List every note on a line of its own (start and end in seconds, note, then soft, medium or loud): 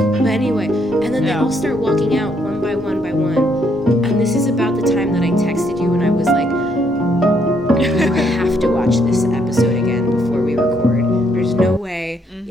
0.00 1.84 G#2 soft
0.00 0.91 C5 medium
0.20 0.58 C4 soft
0.45 0.82 D#4 soft
0.69 1.07 G#4 soft
0.92 1.30 D#4 soft
0.92 1.88 A#4 medium
1.17 1.54 D#3 soft
1.40 1.78 C4 soft
1.63 1.85 G#4 soft
1.87 2.27 D#3 soft
1.87 2.61 G#4 medium
2.12 2.51 C4 soft
2.37 2.77 D#4 soft
2.62 3.02 G#4 soft
2.87 3.27 D#4 soft
3.13 3.52 D#3 soft
3.36 3.76 C4 soft
3.36 3.86 C5 medium
3.62 3.86 G#4 soft
3.86 5.76 A#2 soft
3.86 4.82 A#4 medium
4.11 4.49 G#3 soft
4.35 4.73 C#4 soft
4.59 4.97 F4 soft
4.83 5.22 C#4 soft
4.83 5.79 A#4 medium
5.08 5.46 F3 soft
5.32 5.70 G#3 soft
5.56 5.94 F4 soft
5.80 6.18 F3 soft
6.03 6.42 G#3 soft
6.27 6.65 C#4 soft
6.27 7.22 F5 medium
6.51 6.89 F4 soft
6.76 7.14 C#4 soft
7.00 7.37 F3 soft
7.22 7.60 G#3 soft
7.22 7.69 D#5 medium
7.46 7.70 F4 soft
7.69 9.53 D#2 medium
7.69 8.62 C#5 medium
7.94 8.30 F#3 soft
8.17 8.53 A#3 soft
8.40 8.77 F#4 soft
8.63 9.00 A#3 soft
8.63 9.57 C5 medium
8.86 9.23 A#2 soft
9.10 9.47 F#3 soft
9.33 9.72 F#4 soft
9.57 9.97 A#2 soft
9.57 10.59 A#4 medium
9.82 10.23 F#3 soft
10.07 10.49 A#3 soft
10.33 10.74 F#4 soft
10.58 10.99 A#3 soft
10.58 11.59 D#5 medium
10.84 11.24 A#2 soft
11.09 11.49 F#3 soft
11.34 11.59 F#4 soft
11.58 11.77 F#2 soft
11.58 11.77 C#5 medium